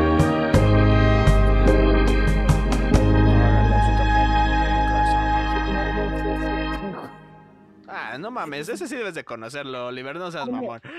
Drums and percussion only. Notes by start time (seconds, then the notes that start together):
0.19 cajon bass
0.54 cajon bass
0.90 cajon slap
1.27 cajon bass
1.66 cajon slap
1.67 cajon slap
2.07 cajon slap
2.27 cajon bass
2.49 cajon bass
2.72 cajon slap
2.94 cajon bass, cajon slap